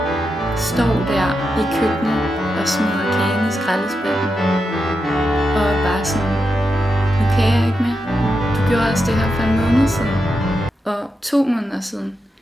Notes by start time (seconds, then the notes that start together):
0.04 E2 E3 G4 B4
0.38 A1 A2 D5
0.55 F#4
0.72 B1 B2 E4
0.88 D4
1.05 C#2 C#3 C#4 E5
1.38 D2 D3 G5
1.71 E2 E3
2.04 D2 D3 D4 F#5
2.21 E4
2.36 F#2 F#3 F#4
2.53 E4
2.70 D4
2.86 C#4
3.03 G2 G3 B3
3.36 B3
3.53 C#4
3.70 D4
3.87 E4
4.03 G2 G3 B4 D5
4.36 F#2 F#3 A4 E5
4.71 E2 E3 G4
5.03 D2 D3 F#4 F#5
5.37 A5
6.04 G1 G2 E4 G5
6.21 D4
6.38 C4
6.54 D4
6.71 E4
6.88 F#4
7.05 G4
7.56 E4
7.72 F#4
7.89 G4
8.05 B1 B2 D4 G4
8.22 A1 A2
8.39 G1 G2 B4
8.55 F#1 F#2
8.72 G1 G2
8.89 F#1 F#2
9.05 E1 E2 E4 C5
9.40 E5
9.56 G1 G2
9.72 A1 A2
9.88 G1 G2
10.04 F#1 F#2 D4 D5
10.21 E1 E2
10.39 F#1 F#2 C5
10.55 G1 G2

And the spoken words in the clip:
står der i køkkenet og smider kagen i skraldespanden. Og bare sådan, nu kan jeg ikke mere. Du gjorde også det her for en måned siden, og to måneder siden.